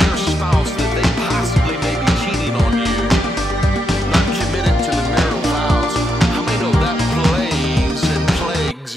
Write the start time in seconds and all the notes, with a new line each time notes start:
Already playing: G3 G4 D#5 G5 D#6
0.01 D#1 G3, kick, snare, clap, closed hi-hat
0.14 A#3, closed hi-hat
0.27 D#2 D#4, open hi-hat
0.40 D#2 G4, closed hi-hat
0.53 A#1 F3 G3 G4 D5 F5 D6, kick, closed hi-hat
0.66 A#3, closed hi-hat
0.78 A#1 A3 D4 A4, open hi-hat
0.91 A#1 F4, closed hi-hat
1.04 A#1 F3, kick, snare, clap, closed hi-hat
1.17 A#3, closed hi-hat
1.30 A#1 A#3 D4 A#4, open hi-hat
1.43 A#1 F4, closed hi-hat
1.56 A#1 F3 C4 C5, kick, closed hi-hat
1.69 A#3, closed hi-hat
1.82 A#1 D4, open hi-hat
1.95 A#1 F4, closed hi-hat
2.08 A#2 F3, kick, snare, clap, closed hi-hat
2.21 A#3, closed hi-hat
2.34 A#1 D4, open hi-hat
2.47 A#2 F4, closed hi-hat
2.60 G1 G3 A#3 A#4 G5, kick, closed hi-hat
2.73 A#3, closed hi-hat
2.85 F1 D4, open hi-hat
2.98 G1 G4, closed hi-hat
3.11 G1 G3 G4, kick, snare, clap, closed hi-hat
3.24 A#3, closed hi-hat
3.37 G1 D4, open hi-hat
3.50 G1 G4, closed hi-hat
3.63 G2 G3, kick, closed hi-hat
3.76 A#3, closed hi-hat
3.89 G1 D4, snare, open hi-hat
4.02 G1 G4, closed hi-hat
4.15 G2 G3, kick, snare, clap, closed hi-hat
4.27 A#3, closed hi-hat
4.40 G1 D4, open hi-hat
4.53 F1 G4, closed hi-hat
4.66 A#1 F3 A#3 D4 F4 A#4 F5 D6, kick, closed hi-hat
4.79 A#3, closed hi-hat
4.92 A#1 D4, open hi-hat
5.05 A#1 F4, closed hi-hat
5.18 A#1 F3 D#4 D#5, kick, snare, clap, closed hi-hat
5.31 A#3, closed hi-hat
5.44 A#1 A#3 D4 F4 A#4 D5, open hi-hat
5.57 A#1 F4, closed hi-hat
5.70 A#1 F3, kick, closed hi-hat
5.83 A#3, closed hi-hat
5.96 A#1 D4, open hi-hat
6.09 A#1 A#3 D4 F4 A#4, closed hi-hat
6.22 A#2 F3, kick, snare, clap, closed hi-hat
6.35 A#3, closed hi-hat
6.47 A#1 A#3 C4 D4 F4 A#4 C5, open hi-hat
6.60 A#2 F4, closed hi-hat
6.73 D#2 G3 A#3 D#4 G4 A#4 D#5 G5 D#6, kick, closed hi-hat
6.86 A#3, closed hi-hat
6.99 A#1 D#4, open hi-hat
7.12 D#2 G4, closed hi-hat
7.25 D#2 G3, kick, snare, clap, closed hi-hat
7.38 A#3, closed hi-hat
7.51 D#2 A#3 D#4 G4 A#4, open hi-hat
7.64 D#2 G4, closed hi-hat
7.77 D#1 G3, kick, closed hi-hat
7.90 A#3, closed hi-hat
8.03 D#2 D#4, snare, open hi-hat
8.16 D#2 A#3 D#4 G4 A#4, closed hi-hat
8.29 D#1 G3, kick, snare, clap, closed hi-hat
8.42 A#3, closed hi-hat
8.54 D#2 A#3 D#4 G4 A#4, open hi-hat
8.68 D#2 G4, closed hi-hat